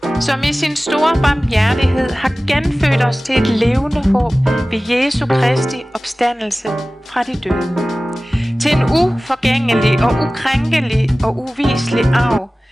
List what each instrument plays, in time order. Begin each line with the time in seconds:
0.03 grand piano F3 A#3 D#4 G4, closed hi-hat
0.15 upright bass A#2, closed hi-hat
0.43 upright bass D3, closed hi-hat
0.59 closed hi-hat
0.70 closed hi-hat
0.86 grand piano G3 C4 F4 A4
0.98 closed hi-hat
1.14 upright bass C#3, closed hi-hat
1.25 upright bass D3, closed hi-hat
1.43 upright bass A#2
1.54 upright bass G2, closed hi-hat
1.69 upright bass D#2, grand piano G3 C4 F4 A4, closed hi-hat
1.81 upright bass F2, closed hi-hat
1.98 upright bass D#2
2.08 upright bass F2, closed hi-hat
2.25 upright bass F#2, closed hi-hat
2.36 upright bass G2, closed hi-hat
2.53 upright bass A#2
2.64 upright bass D3, closed hi-hat
2.80 upright bass C3, closed hi-hat
2.91 grand piano A3 D4 G4 A#4, closed hi-hat
3.19 closed hi-hat
3.35 upright bass A2, grand piano G3 C4 F4 A4, closed hi-hat
3.47 upright bass G2, closed hi-hat
3.64 upright bass A#2
3.75 upright bass D3, closed hi-hat
3.91 upright bass F3, closed hi-hat
4.03 upright bass G3, closed hi-hat
4.20 upright bass D#3
4.30 upright bass C3, closed hi-hat
4.46 upright bass G2, grand piano A#3 D#4 A4 C5, closed hi-hat
4.58 upright bass F2, closed hi-hat
4.85 closed hi-hat
5.01 closed hi-hat
5.12 upright bass A#2, closed hi-hat
5.30 upright bass C3
5.40 closed hi-hat
5.56 grand piano G3 C4 F4 A4, closed hi-hat
5.68 closed hi-hat
5.95 closed hi-hat
6.23 closed hi-hat
6.50 closed hi-hat
6.66 grand piano D#3 G#3 D4 G4, closed hi-hat
6.78 closed hi-hat
7.05 closed hi-hat
7.22 closed hi-hat
7.33 upright bass D#3, closed hi-hat
7.49 upright bass F3, grand piano G3 C4 F4 G#4
7.61 closed hi-hat
7.76 grand piano F3 A#3 D#4 G#4, closed hi-hat
7.89 closed hi-hat
8.16 closed hi-hat
8.33 upright bass A#2
8.43 closed hi-hat
8.71 upright bass C3, grand piano F3 A#3 D#4 G4, closed hi-hat
8.87 upright bass B2, closed hi-hat
8.98 upright bass A#2, closed hi-hat
9.26 closed hi-hat
9.43 upright bass A#2, closed hi-hat
9.54 closed hi-hat
9.71 grand piano D#3 G#3 D4 F4
9.81 upright bass C3, closed hi-hat
9.98 upright bass B2, closed hi-hat
10.09 upright bass A#2, grand piano F3 A#3 D#4 G4, closed hi-hat
10.37 closed hi-hat
10.54 upright bass A#2, closed hi-hat
10.64 closed hi-hat
10.92 upright bass C3, closed hi-hat
11.08 upright bass B2, closed hi-hat
11.20 upright bass A#2, closed hi-hat
11.47 closed hi-hat
11.63 upright bass A#2, grand piano D#3 G#3 C#4 F#4, closed hi-hat
11.75 closed hi-hat
11.91 grand piano C#3 F#3 B3 F4
12.02 upright bass C3, closed hi-hat
12.19 upright bass B2, closed hi-hat
12.30 upright bass A#2, grand piano F3 A#3 D#4 G#4, closed hi-hat